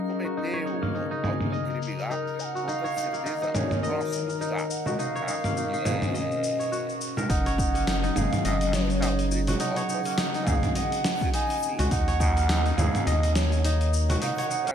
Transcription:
Already playing: F#3 A#3 C#4 D#4 G#4 A#4 D#5 F5
0.09 cabasa
0.24 F#4, cabasa
0.37 C#3 D#4, cabasa
0.53 C#5, cabasa
0.66 D#4, cabasa
0.82 A#3 G#5, mid tom, cabasa
0.90 F#4
0.95 D#4, cabasa
1.11 D#4, cabasa
1.23 G#4, mid tom, cabasa
1.40 mid tom, cabasa
1.52 D#5, cabasa
1.70 cabasa
1.82 cabasa
1.99 cabasa
2.10 D#4 A#4, cabasa
2.27 cabasa
2.40 G#5, cabasa
2.44 F#5
2.55 F#4, cabasa
2.68 D#3 D#4 F5, cabasa
2.84 C#5, cabasa
2.89 D#4
2.96 D#4, cabasa
3.13 A#3 A#4, cabasa
3.25 D#4 D#5, cabasa
3.42 D#4, cabasa
3.54 G#4 C#5, mid tom, frame drum, cabasa
3.59 A#5
3.71 mid tom, cabasa
3.83 A#4 D#5, cabasa
4.01 cabasa
4.13 cabasa
4.29 cabasa
4.41 D#4 A#4, cabasa
4.58 cabasa
4.70 F#5, cabasa
4.86 F#4 D#5, frame drum, cabasa
4.99 B2 D#4 F5, cabasa
5.07 C#4
5.15 C#5, cabasa
5.28 D#4, cabasa
5.44 A#3, mid tom, cabasa
5.57 D#4, cabasa
5.73 D#4, cabasa
5.85 G#4 D#5, mid tom, frame drum, cabasa
6.02 mid tom, cabasa
6.13 D#5, cabasa
6.31 cabasa
6.44 cabasa
6.59 C#5, cabasa
6.72 F#4, cabasa
6.89 cabasa
7.01 cabasa
7.17 A#4, frame drum, cabasa
7.29 F#1 F#3 D#4 F#5, kick, open hi-hat, cabasa
7.46 C#5, open hi-hat, cabasa
7.58 D#4, kick, cabasa
7.74 A#3, open hi-hat, cabasa
7.82 G#4 F#5
7.87 D#4, snare, open hi-hat, cabasa
8.03 D#4, open hi-hat, cabasa
8.16 F#1 G#4 F5, mid tom, frame drum, cabasa
8.33 mid tom, open hi-hat, cabasa
8.45 F#1 D#5, open hi-hat, cabasa
8.61 open hi-hat, cabasa
8.73 C#5, snare, cabasa
8.82 B4
8.90 C#5, open hi-hat, cabasa
9.02 D#4, open hi-hat, cabasa
9.19 open hi-hat, cabasa
9.31 cabasa
9.47 F#4, open hi-hat, frame drum, cabasa
9.60 C#3 D#4 F#5, open hi-hat, cabasa
9.76 C#5 G#5, open hi-hat, cabasa
9.89 D#4, cabasa
9.95 F#4
10.05 A#3, open hi-hat, cabasa
10.18 D#4, snare, open hi-hat, cabasa
10.34 D#4, open hi-hat, cabasa
10.46 C#2 G#4 F5, kick, mid tom, frame drum, cabasa
10.63 kick, mid tom, open hi-hat, cabasa
10.75 D#5 F#5, open hi-hat, cabasa
10.92 open hi-hat, cabasa
11.04 snare, cabasa
11.21 kick, open hi-hat, cabasa
11.34 D#4 G#5, open hi-hat, cabasa
11.50 open hi-hat, cabasa
11.63 cabasa
11.79 C#2 F#4, open hi-hat, frame drum, cabasa
11.91 D#2 D#3 D#4 F#5, kick, open hi-hat, cabasa
12.08 C#5, open hi-hat, cabasa
12.17 D#4, kick
12.21 cabasa
12.37 A#3, open hi-hat, cabasa
12.41 A#4
12.49 D#4, snare, open hi-hat, cabasa
12.66 D#4, open hi-hat, cabasa
12.77 D#2 G#4 F5, mid tom, frame drum, cabasa
12.95 A#5, mid tom, open hi-hat, cabasa
13.06 D#2 D#5, open hi-hat, cabasa
13.23 open hi-hat, cabasa
13.35 C#5, snare, cabasa
13.52 open hi-hat, cabasa
13.64 D#4, open hi-hat, cabasa
13.81 open hi-hat, cabasa
13.94 cabasa
14.09 F#4, open hi-hat, frame drum, cabasa
14.22 B2 D#4 F#5, open hi-hat, cabasa
14.38 C#5, open hi-hat, cabasa
14.51 D#4, cabasa
14.58 C#4 D#5
14.67 A#3, open hi-hat, cabasa

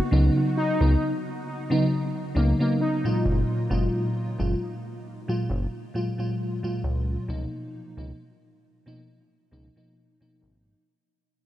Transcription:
0.11 C#2 C#3 F#3 B3 D#4
0.57 D#4
0.80 C#2 C#3 F#3 B3 D#4
1.70 C#3 F#3 B3 D#4
2.35 C#2 C#3 F#3 A#3 B3 D#4
2.59 C#3 F#3 A#3 B3 D#4
2.81 D#4
3.04 A#2 F#3 G#3 F4
3.25 F#1
3.70 F#1 A#2 F#3 G#3 F4
4.38 F#1 A#2 F#3 G#3 F4
5.28 A#2 F#3 G#3 F4
5.50 F#1
5.94 A#2 F#3 G#3 F4
6.18 A#2 F#3 G#3 F4
6.63 A#2 F#3 G#3 F4
6.84 C#2
7.28 C#2 B2 F3 A#3 D#4
7.97 C#2 B2 F3 A#3 D#4
8.86 B2 F3 A#3 D#4
9.51 C#2 B2 F3 A#3 D#4
9.76 B2 F3 A#3 D#4
10.21 B2 F3 A#3 D#4
10.42 G#1

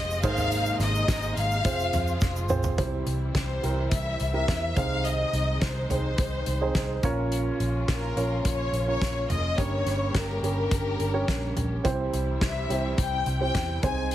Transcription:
Already playing: F1 C3 F3 G#3 F4 G4 G#4 C5 D#5
0.10 shaker
0.23 G#1 G#2 A#3 D#4 G#4 A#4 C5 F5, kick, crash, shaker
0.37 floor tom, shaker
0.51 closed hi-hat, shaker
0.66 shaker
0.79 G#1 D#5, snare, closed hi-hat, shaker
0.95 shaker
1.08 G#1, kick, snare, closed hi-hat, shaker
1.22 shaker
1.37 G#1 F5, closed hi-hat, shaker
1.51 shaker
1.65 F1 F3 C4 F4 G#4 C5, kick, closed hi-hat, shaker
1.79 shaker
1.93 F2, closed hi-hat, floor tom, shaker
2.07 shaker
2.21 F1, kick, snare, shaker
2.36 shaker
2.49 A#1 C4 F4 G#4 C5, mid tom, shaker
2.63 floor tom, shaker
2.78 C2 C3 E3 G3 C4 E4 G4 C5, kick, closed hi-hat
3.06 C2, closed hi-hat
3.35 C2 C5, kick, snare, closed hi-hat
3.63 C2 C4 E4 G4 A#4, closed hi-hat
3.91 C2 E5, kick, closed hi-hat
4.20 C2, closed hi-hat
4.33 C4 E4 G4 A#4 E5
4.48 E2, kick, snare, closed hi-hat
4.76 C2 C3 D#3 G#3 C4 D#4 G#4 C5 F5, kick, closed hi-hat, floor tom
5.05 D#5, closed hi-hat
5.33 C2, closed hi-hat
5.61 C2 C5, kick, snare, closed hi-hat
5.90 C2 C4 D#4 G#4 C5, closed hi-hat, floor tom
6.18 C2, kick, closed hi-hat
6.46 C2, closed hi-hat
6.61 C4 D#4 G#4 C5
6.75 C2, kick, snare, closed hi-hat
7.03 A#1 A#2 C#3 F3 A#3 C#4 F4 A#4 C#5, kick, closed hi-hat, floor tom
7.32 closed hi-hat
7.60 A#1, closed hi-hat
7.88 A#1 A#4, kick, snare, closed hi-hat
8.16 A#1 C#4 F4 A#4 C#5, closed hi-hat
8.45 A#1 C#5, kick, closed hi-hat
8.72 A#1, closed hi-hat
8.88 C#4 F4 A#4 C#5
9.01 A#1, kick, snare, closed hi-hat
9.29 F1 D#5, closed hi-hat, floor tom
9.58 G1 G2 G3 C#4 G4 A#4 C#5, kick, closed hi-hat
9.86 G1, snare, closed hi-hat
10.15 G1 A#4, kick, snare, closed hi-hat
10.42 G1 C#4 G4 A#4 C#5, closed hi-hat
10.71 G1, kick, closed hi-hat
10.99 G1, closed hi-hat
11.14 C#4 G4 A#4 C#5
11.28 A#1, kick, snare, closed hi-hat
11.56 A#1, closed hi-hat, floor tom
11.84 C2 C3 E3 G3 C4 E4 G4 C5, kick, closed hi-hat
12.13 C2, closed hi-hat
12.41 C2 E5, kick, snare, closed hi-hat
12.69 C2 C4 E4 G4 C5, closed hi-hat
12.98 C2 G5, kick, closed hi-hat
13.26 C2, closed hi-hat
13.40 C4 E4 G4 C5 G5
13.55 E2, kick, snare, closed hi-hat
13.83 C2 C3 D#3 G#3 C4 D#4 G#4 C5 G#5, kick, closed hi-hat, floor tom

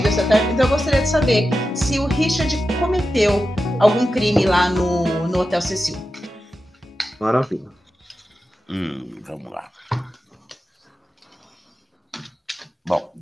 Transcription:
Already playing: F#3 B3 D#4 F#4
0.05 C#2 D#4, kick, closed hi-hat
0.19 closed hi-hat
0.34 D#4 F#4 B4, snare, closed hi-hat
0.63 D#2 C#4, kick, snare, closed hi-hat
0.78 snare, closed hi-hat
0.92 F#1 D#4, kick, closed hi-hat
1.21 B2 F#3 B3 D#4 E4, kick, closed hi-hat
1.30 F#4
1.51 C#4 D#4 F#4 B4, snare, closed hi-hat
1.81 B1, kick, closed hi-hat
1.97 C2
2.10 B1 F#3 B3 D#4 F#4, kick, closed hi-hat
2.40 C#2 D#4, kick, closed hi-hat
2.54 closed hi-hat
2.69 D#4 F#4 B4, snare, closed hi-hat
2.99 D#2 C#4, kick, closed hi-hat
3.14 snare, closed hi-hat
3.28 F#1 B3, kick, closed hi-hat
3.57 B2 F#3 B3 C#4 D#4 E4 G#5, kick, closed hi-hat
3.65 F#4
3.87 B3 D#4 F#4 B4 F#5, snare, closed hi-hat
4.17 B1 C#4 D#5, closed hi-hat
4.32 D2
4.46 C#2 G#3 C#4 D#4 G#4, kick, closed hi-hat
4.53 E4
4.76 D#2 E4, kick, closed hi-hat
5.05 E4 G#4 C#5, snare, closed hi-hat
5.35 E2 C#4, kick, snare, closed hi-hat
5.50 snare, closed hi-hat
5.65 G#1 D#4, kick, closed hi-hat
5.94 C#3 G#3 C#4 E4 G#4, kick, closed hi-hat
6.23 C#4 E4 G#4 C#5, snare, closed hi-hat
6.53 C#2, kick, closed hi-hat
6.68 D2
6.82 C#2 G#3 C#4 E4 G#4, kick, closed hi-hat
7.12 D#2 D#4, kick, closed hi-hat
7.26 closed hi-hat
7.41 D#4 E4 G#4 C#5, snare, closed hi-hat
7.71 E2 C#4, kick, closed hi-hat
7.86 snare
8.00 G#1 B3, kick, closed hi-hat
8.29 C#3 G#3 C#4 E4 G4, kick, closed hi-hat
8.37 G#4
8.59 B3 E4 G#4 B4 C#5 G#5, snare
8.73 G#4 E5
8.89 C#2 C#4 F#4 D#5, snare
9.03 D2 E4 C#5, snare

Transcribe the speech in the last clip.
desse hotel, então eu gostaria de saber se o Richard cometeu algum crime lá no, no Hotel Cecil. Maravilha. Hum, vamos lá. Bom,